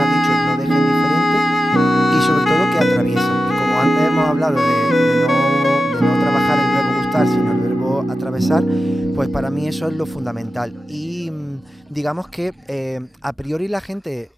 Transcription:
0.00 0.60 E3 medium
0.00 0.61 B3 medium
0.00 0.61 C#4 medium
0.00 0.62 D#4 medium
0.00 0.53 G#4 medium
0.00 0.62 G#4 medium
0.67 1.66 E3 medium
0.67 1.67 B3 medium
0.67 1.67 C#4 soft
0.67 1.68 D#4 medium
0.67 1.78 G#4 medium
0.67 1.68 G#4 medium
1.72 2.71 B2 medium
1.72 2.72 F#3 medium
1.72 2.72 B3 medium
1.72 2.72 C#4 medium
1.72 2.73 D#4 medium
1.72 2.45 F#4 medium
1.72 2.73 A#4 medium
2.45 2.77 G#4 medium
2.78 3.77 B2 medium
2.78 3.77 F#3 medium
2.78 3.77 B3 medium
2.78 3.78 C#4 medium
2.78 3.78 D#4 medium
2.78 2.86 A#4 medium
2.78 2.96 B4 medium
2.88 3.82 B4 medium
3.16 3.52 F#4 medium
3.51 4.28 G#4 loud
3.83 4.83 E3 medium
3.83 4.83 B3 medium
3.83 4.84 C#4 medium
3.83 4.84 D#4 medium
3.83 4.85 G#4 medium
4.56 4.93 C#5 medium
4.89 5.93 E3 medium
4.89 5.93 B3 soft
4.89 5.94 C#4 medium
4.89 5.94 D#4 medium
4.89 5.27 B4 medium
4.89 5.94 B4 medium
5.28 5.61 C#5 medium
5.64 5.95 C#5 medium
5.93 6.03 A#4 medium
5.99 7.09 B2 medium
5.99 7.09 F#3 medium
5.99 7.09 B3 medium
5.99 7.10 C#4 medium
5.99 7.10 D#4 medium
5.99 7.58 G#4 medium
5.99 7.10 A#4 medium
7.16 8.34 B2 medium
7.16 8.34 F#3 medium
7.16 8.34 B3 medium
7.16 8.35 C#4 medium
7.16 8.35 D#4 medium
7.16 8.35 F#4 medium
8.36 12.34 G#2 medium
8.36 12.37 F#3 medium
8.42 12.40 B3 medium
8.42 12.43 C#4 medium
8.47 12.45 D#4 medium
8.47 12.48 A#4 medium

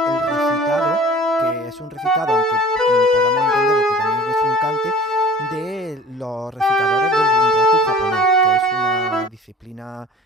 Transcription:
0.00 0.18 E4 medium
0.00 0.20 E5 medium
0.21 0.28 E5 medium
0.27 0.76 D4 medium
0.27 0.79 D5 medium
0.77 1.50 E4 medium
0.77 1.48 E5 medium
1.98 2.03 G5 medium
2.05 2.16 F#4 medium
2.05 2.16 F#5 medium
2.28 2.75 A4 medium
2.28 2.75 A5 medium
2.76 3.38 B4 medium
2.76 3.36 B5 loud
3.37 3.52 A4 medium
3.37 3.52 A5 medium
3.48 4.00 G#4 medium
3.48 3.97 G#5 medium
4.00 5.50 A5 medium
4.04 5.53 A4 medium
6.60 7.06 G4 medium
6.60 7.12 G5 medium
7.12 7.82 A4 medium
7.12 7.88 A5 loud
7.87 8.09 G4 medium
7.87 8.12 G5 medium
8.12 8.57 F#4 medium
8.12 8.57 F#5 loud
8.62 9.07 F#4 medium
8.62 9.07 F#5 medium
9.12 9.22 E4 medium
9.12 9.23 E5 medium

